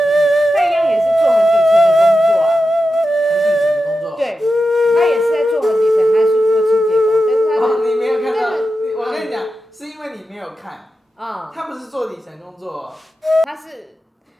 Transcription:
Already playing: D5
0.58 F5
0.68 F5
0.72 E5
2.94 E5
3.04 D5
4.40 A#4
5.62 A4
13.24 D#5
13.35 E5

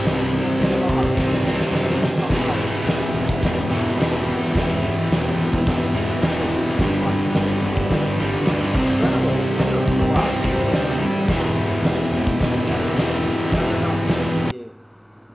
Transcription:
Already playing: C3 G3 C4 E4 G4 C5
0.04 C2, snare, crash
0.60 C2, snare, crash
0.89 C2, kick
1.03 kick
1.15 C2 C3 G3, kick, snare
1.20 C4
1.34 snare
1.42 C2 C4
1.47 C3 G3, snare
1.61 snare
1.72 F#2, snare
1.90 snare
2.03 snare
2.18 snare
2.29 E1 E2 B2 E4 G4 B4, kick, snare, crash
2.34 E3
2.85 E1, snare, crash
3.14 E1
3.29 kick
3.43 E1, kick, snare, crash
3.70 E1 B2 E3
3.75 E2
3.98 E1 E2 B2, snare, crash
4.03 E3
4.53 E1 E2 B2, kick, snare, crash
4.58 E3
5.10 E1, snare, crash
5.36 E1
5.53 kick
5.67 E1, kick, snare, crash
5.93 E1 B2 E3
6.00 E2
6.21 E1 E2 B2, snare, crash
6.27 E3
6.77 G1 G2 D3 D4 G4 B4, kick, snare, crash
6.82 G3
7.33 G1, snare, crash
7.64 G1
7.77 kick
7.90 G1, kick, snare, crash
8.18 G1 D3 G3
8.23 G2
8.46 D2 G2 D3, snare, crash
8.51 G3
8.72 C2 C3 E4 G4, kick, crash
8.76 G3 C4 C5
9.02 C2, snare, crash
9.58 C2, snare, crash
9.88 C2, kick
10.02 kick
10.15 C2 C3 G3, kick, snare, crash
10.20 C4
10.43 C2 G3 C4, kick
10.48 C3
10.72 D2, snare, crash
10.77 G5
11.03 E5
11.27 E1 E2 B2, kick, snare, crash
11.32 E3 E4 G4
11.36 B4
11.83 E1, snare, crash
12.11 E1
12.27 kick
12.41 E1, kick, snare, crash
12.66 E1 B2 E3
12.71 E2
12.95 E1 E2 B2, snare, crash
12.99 E3
13.51 E1 E2 B2, kick, snare, crash
13.56 E3
14.08 E1, snare, crash
14.37 E1

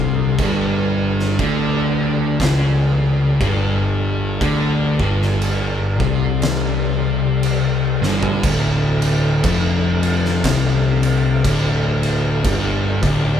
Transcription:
Already playing: C2 C3 D3 F4 A4
0.37 G1 G2 G3 A4 D5, kick, crash
1.20 snare
1.39 D2 D3, kick, crash
2.40 C#2 C#3, kick, snare, crash
3.40 G1 G2, kick, crash
4.41 D2 D3, kick, crash
4.99 G1 G2, kick
5.22 snare
5.42 crash
6.00 C2 C3, kick
6.42 snare, crash
7.43 crash
8.01 G1 G2, snare
8.23 floor tom
8.43 D1 D2 D3 A3 E4, kick, crash
9.02 crash
9.44 F1 F2, kick, crash
10.03 crash
10.25 snare
10.44 C2 C3, kick, snare, crash
11.03 crash
11.44 D1 D2, kick, crash
12.03 crash
12.44 G1 G2 G3, kick, crash
13.03 D1 D2, kick, crash

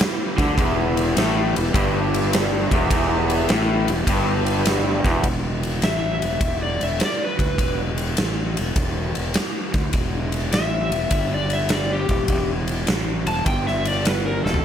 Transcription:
Already playing: B3 E4 G4
0.01 snare
0.38 D2 D3, kick, snare, ride
0.58 E1 E2 B3 G4 E5, kick, ride
0.97 ride
1.16 A1 A2, snare, ride
1.55 E1 E2, ride
1.74 G1 G2, kick, ride
2.14 ride
2.33 snare, ride
2.71 E1 E2, kick, ride
2.91 E1 E2 B3 G4 E5, kick, ride
3.30 ride
3.49 A1 A2, snare, ride
3.88 E1 E2, ride
4.07 G1 G2, kick, ride
4.46 ride
4.65 snare, ride
5.04 E1 E2, kick, snare, ride
5.24 E1, kick, ride
5.63 ride
5.82 A1 E5, snare, ride
6.22 E1, ride
6.41 E1, kick, ride
6.63 D5
6.81 E1 E5, ride
7.00 D5, snare, ride
7.24 B4
7.39 D2, kick, ride
7.58 E1, kick, ride
7.98 ride
8.17 A1, snare, ride
8.57 E1, ride
8.76 E1, kick, ride
9.15 E1, ride
9.34 snare, ride
9.74 D2, kick, ride
9.93 E1, kick, ride
10.32 ride
10.53 A1 E5, snare, ride
10.92 E1, ride
11.11 G1, kick, ride
11.34 D5
11.50 E5, ride
11.69 D5, snare, ride
11.93 G4
12.09 E1, kick, ride
12.28 E1, kick, ride
12.68 ride
12.87 A1, snare, ride
13.27 E1 A5, ride
13.46 G1 G5, kick, ride
13.67 E5, snare
13.85 D5, ride
14.05 B4, snare, ride
14.26 A#4
14.45 E1 A4, snare
14.54 floor tom

